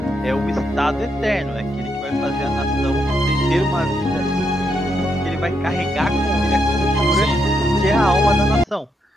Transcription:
0.01 double bass section C#2, felt piano C#2, cello section G#3, viola section G#3, clarinet D#4, violin section C#5 F5
0.26 felt piano G#2
0.72 clarinet C#4, felt piano F4
0.95 felt piano C#5
1.18 felt piano G#4
1.42 felt piano C#5
1.63 felt piano F4
1.75 violin section F#5
1.86 felt piano G#3
2.08 cello section C#2, double bass section C#2, felt piano C#2, viola section C#4 F4, violin section G#5
2.27 viola section D#4 G#4
2.43 felt piano G#2, viola section C#4 F4
2.61 viola section D#4 G#4
2.76 felt piano G#3, viola section C#4 F4
2.92 viola section D#4 G#4
3.08 viola section C#4 F4, felt piano D#5, violin section C6
3.26 viola section D#4 G#4
3.41 viola section C#4 F4, felt piano F4, violin section A#5
3.58 viola section D#4 G#4
3.73 felt piano G#2, viola section C#4 F4
3.89 viola section D#4 G#4
4.04 double bass section F#1, felt piano F#2, cello section F#2, viola section G#3 F#4, violin section G#5
4.22 viola section C#4 G#4
4.39 felt piano C#3, viola section G#3 F#4
4.55 viola section C#4 G#4
4.71 felt piano G#3, viola section G#3 F#4, violin section F#5
4.87 viola section C#4 G#4
5.02 viola section G#3 F#4, felt piano C#5
5.19 viola section C#4 G#4
5.35 viola section G#3 F#4, felt piano F#4
5.51 viola section C#4 G#4
5.66 felt piano C#3, viola section G#3 F#4, violin section F#5
5.84 viola section C#4 G#4
6.00 cello section C#2, felt piano C#2, double bass section C#2, timpani C#3, viola section C#4 F4, violin section G#5
6.16 viola section D#4 G#4
6.32 felt piano G#2, viola section C#4 F4
6.48 viola section D#4 G#4
6.65 felt piano G#3, viola section C#4 F4
6.81 viola section D#4 G#4
6.97 viola section C#4 F4, felt piano D#5, violin section C6
7.13 viola section D#4 G#4
7.28 viola section C#4 F4, felt piano F4, violin section A#5
7.44 viola section D#4 G#4
7.60 felt piano G#2, viola section C#4 F4
7.75 viola section D#4 G#4
7.91 felt piano C#2, timpani C#3, viola section G#3 F4, violin section G#5
8.07 viola section A#3 G#4
8.24 felt piano G#2, viola section G#3 F4
8.39 viola section A#3 G#4
8.54 viola section G#3 F4, felt piano A#3, violin section F5

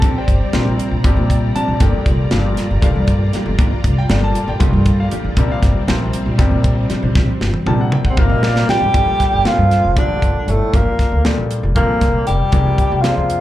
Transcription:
Already playing: grand piano C3 F3 G3 A#3 C4 A4 A5, string machine G3 C4 D5 A#5
0.02 upright bass A#1, clean electric guitar F3 C4 D4 G4, kick, closed hi-hat
0.18 grand piano G4 C5 D5 G5
0.28 upright bass G1, kick, closed hi-hat
0.53 upright bass A#1, grand piano C3 F3 G3 A#3 C4, clean electric guitar F3 C4 D4 G4, snare, closed hi-hat
0.79 closed hi-hat
0.91 upright bass A#1
1.04 upright bass G1, grand piano C3 F3 G3 A#3 D4, clean electric guitar F3 C4 D4 G4, kick, closed hi-hat
1.17 upright bass A#2
1.30 grand piano G5, kick, closed hi-hat
1.55 clean electric guitar F3 C4 D4 G4, grand piano A5, muted upright bass stroke, closed hi-hat
1.68 upright bass A#1
1.80 upright bass G1, grand piano A#2 F3 G3 A3 D4 G5, clean electric guitar F3 A#3 D4 G4, string machine F4, kick, closed hi-hat
2.06 upright bass F1, kick, closed hi-hat
2.31 upright bass G1, grand piano A#2 F3 G3 A3 D4 F5, clean electric guitar F3 A#3 D4 G4, snare, closed hi-hat
2.57 snare, closed hi-hat
2.71 upright bass G1
2.81 upright bass F1, grand piano A#2 F3 G3 A3 D4 F5, clean electric guitar F3 A#3 D4 G4, kick, closed hi-hat
2.95 upright bass G2
3.08 kick, closed hi-hat
3.33 clean electric guitar F3 A#3 D4 G4, muted upright bass stroke, snare, closed hi-hat
3.46 upright bass G1
3.59 upright bass G1, clean electric guitar F3 A#3 D4 G4, kick, closed hi-hat
3.84 upright bass F1, kick, closed hi-hat
3.98 grand piano G5
4.09 upright bass G1, grand piano A#2 F3 G3 A3 D4, clean electric guitar F3 A#3 D4 G4, snare, closed hi-hat
4.24 grand piano A5
4.35 closed hi-hat
4.48 upright bass G1, grand piano G5
4.59 upright bass F1, grand piano A#2 F3 G3 A3 F4, clean electric guitar F3 A#3 D4 G4, kick, closed hi-hat
4.73 upright bass G2
4.86 kick, closed hi-hat
5.00 grand piano F5
5.11 clean electric guitar F3 A#3 D4 G4, muted upright bass stroke, closed hi-hat
5.24 upright bass A1
5.37 upright bass A#1, grand piano C3 F3 G3 A#3 D4, clean electric guitar F3 C4 D4 G4, string machine G3 C4, kick, closed hi-hat
5.52 grand piano F5
5.62 upright bass G1, kick, snare, closed hi-hat
5.87 upright bass A#1, grand piano C3 F3 G3 A#3 C4, clean electric guitar F3 C4 D4 G4, snare, closed hi-hat
6.13 closed hi-hat
6.26 upright bass A#1
6.38 upright bass G1, grand piano C3 F3 G3 A#3 D4, clean electric guitar F3 C4 D4 G4, kick, snare, closed hi-hat
6.51 upright bass A#2
6.64 kick, closed hi-hat
6.90 clean electric guitar F3 C4 D4 G4, muted upright bass stroke, snare, closed hi-hat
7.03 upright bass A#1
7.15 upright bass A#1, clean electric guitar F3 C4 D4 G4, kick, snare
7.41 upright bass G1, snare
7.54 high tom
7.66 upright bass A#1, grand piano C3 F3 G3 A#3 D4 A5, clean electric guitar F3 C4 D4 G4, mid tom
7.81 grand piano F#5
7.92 grand piano G5, mid tom
8.05 upright bass A#1, grand piano F#5, kick
8.10 trombone C3, tenor saxophone C4
8.17 upright bass G1, trombone A#2, grand piano C3 F3 G3 A#3 C4 F5, clean electric guitar F3 C4 D4 G4, tenor saxophone A#3, kick, mid tom
8.30 upright bass A#2, grand piano D#5
8.43 grand piano D5, snare
8.56 snare
8.68 clean electric guitar F3 C4 D4 G4, trombone G3, tenor saxophone G4, muted upright bass stroke, snare
8.81 upright bass G#1
8.94 upright bass G1, grand piano A#2 F3 G3 A3 D4, clean electric guitar F3 A#3 D4 G4, kick, closed hi-hat
9.20 muted upright bass stroke, kick, snare, closed hi-hat
9.33 upright bass G1
9.45 grand piano A#2 F3 G3 A3 C4, clean electric guitar F3 A#3 D4 G4, tenor saxophone F4, snare, closed hi-hat
9.49 trombone F3
9.58 upright bass G2
9.71 snare, closed hi-hat
9.85 upright bass F1
9.96 grand piano A#2 F3 G3 A3 D4, trombone D3, clean electric guitar F3 A#3 D4 G4, tenor saxophone D4, kick, closed hi-hat
10.10 muted upright bass stroke
10.22 upright bass G1, kick, closed hi-hat
10.48 upright bass G1, trombone A2, tenor saxophone A3, closed hi-hat
10.73 upright bass G1, trombone A#2, clean electric guitar F3 A#3 D4 G4, tenor saxophone A#3, kick, closed hi-hat
10.99 muted upright bass stroke, kick, snare, closed hi-hat
11.12 upright bass D2
11.24 grand piano A#2 F3 G3 A3 D4, clean electric guitar F3 A#3 D4 G4, snare, closed hi-hat
11.37 upright bass A#1
11.51 closed hi-hat
11.63 upright bass F1
11.76 grand piano A#2 F3 G3 C4 A4, trombone A#2, clean electric guitar F3 A#3 D4 G4, tenor saxophone A#3, kick, closed hi-hat
11.89 muted upright bass stroke
12.01 upright bass F1, kick, snare, closed hi-hat
12.27 upright bass F1, trombone G3, tenor saxophone G4, closed hi-hat
12.52 upright bass F1, grand piano C3 F3 A#3 D4, clean electric guitar F3 A#3 D4 G#4, kick, closed hi-hat
12.78 muted upright bass stroke, kick, closed hi-hat
12.92 upright bass F1
13.01 grand piano C3 F3 G#3 A#3 D4, clean electric guitar F3 A#3 D4, trombone F3, tenor saxophone F4, snare, closed hi-hat
13.05 clean electric guitar G#4
13.17 upright bass F2
13.30 closed hi-hat

